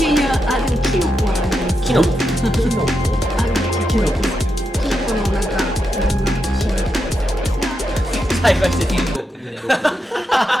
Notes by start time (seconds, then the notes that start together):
Already playing: D#1 F4 C5 G5 G#5
0.08 snare
0.17 snare, closed hi-hat
0.34 kick, closed hi-hat, shaker
0.42 snare
0.51 closed hi-hat, shaker
0.59 snare
0.68 F1, kick, closed hi-hat, shaker
0.76 closed hi-hat
0.85 snare, closed hi-hat
0.93 snare, closed hi-hat
1.02 C2, snare, closed hi-hat, open hi-hat, shaker
1.18 F1 C6, kick, closed hi-hat
1.27 snare
1.35 snare, closed hi-hat, shaker
1.44 kick, snare
1.52 snare, closed hi-hat
1.69 kick, closed hi-hat, shaker
1.78 closed hi-hat
1.86 F1, closed hi-hat, shaker
1.95 closed hi-hat
2.03 kick, snare, closed hi-hat, shaker
2.12 closed hi-hat
2.20 snare, closed hi-hat
2.29 snare, closed hi-hat
2.37 closed hi-hat, open hi-hat, shaker
2.46 closed hi-hat
2.54 kick, snare, closed hi-hat
2.63 closed hi-hat
2.71 closed hi-hat, shaker
2.79 snare
2.88 snare, closed hi-hat
3.05 kick, closed hi-hat, shaker
3.13 snare
3.22 G#1, kick, closed hi-hat, shaker
3.30 snare
3.39 F2, kick, closed hi-hat, shaker
3.47 closed hi-hat
3.56 snare, closed hi-hat
3.64 snare, closed hi-hat
3.73 closed hi-hat, open hi-hat, shaker
3.81 shaker
3.90 F1 G#5, kick, closed hi-hat
3.98 snare
4.07 snare, closed hi-hat, shaker
4.15 kick, snare
4.24 snare, closed hi-hat
4.40 kick, closed hi-hat, shaker
4.49 closed hi-hat
4.57 closed hi-hat, shaker
4.66 closed hi-hat
4.74 D#1, kick, closed hi-hat, shaker
4.83 snare
4.91 snare, closed hi-hat
5.00 snare
5.08 snare, closed hi-hat, open hi-hat, shaker
5.17 snare
5.25 kick, closed hi-hat
5.34 snare
5.42 closed hi-hat, shaker
5.51 snare
5.59 snare, closed hi-hat
5.76 kick, closed hi-hat, shaker
5.85 snare
5.93 closed hi-hat, shaker
6.02 snare
6.10 F1, kick, closed hi-hat, shaker
6.18 closed hi-hat
6.27 snare, closed hi-hat
6.35 snare, closed hi-hat
6.44 C2, snare, closed hi-hat, open hi-hat, shaker
6.61 F1 C6, kick, closed hi-hat
6.69 snare
6.78 snare, closed hi-hat, shaker
6.86 kick, snare
6.95 snare, closed hi-hat
7.12 F1, kick, closed hi-hat, shaker
7.20 closed hi-hat
7.29 closed hi-hat, shaker
7.37 closed hi-hat
7.46 kick, closed hi-hat, open hi-hat, shaker
7.54 closed hi-hat
7.63 snare, closed hi-hat
7.71 snare, closed hi-hat
7.79 F1, snare, closed hi-hat, open hi-hat, shaker
7.88 snare
7.96 kick, closed hi-hat
8.05 snare
8.13 snare, closed hi-hat, shaker
8.22 kick, snare
8.30 F2, snare, closed hi-hat
8.47 kick, closed hi-hat, shaker
8.56 snare
8.64 kick, snare, closed hi-hat, high tom, shaker
8.73 snare, closed hi-hat, high tom
8.81 F1, kick, snare, closed hi-hat, shaker
8.90 snare, closed hi-hat, mid tom
8.98 snare, closed hi-hat, mid tom
9.07 snare, closed hi-hat